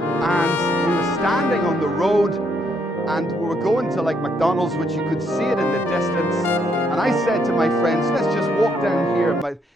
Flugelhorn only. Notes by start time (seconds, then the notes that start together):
0.00 A#3
0.58 D4
1.16 D#4
1.76 D#4
2.35 A#4
3.52 A#4
3.82 F4
4.11 G4
4.40 F4
4.70 A#4
4.98 A#4
5.28 G4
5.86 A#4
6.45 G#4
7.02 A#4
7.31 F4
7.60 G4
7.89 F4
8.18 A#4
8.47 A#4
8.76 F4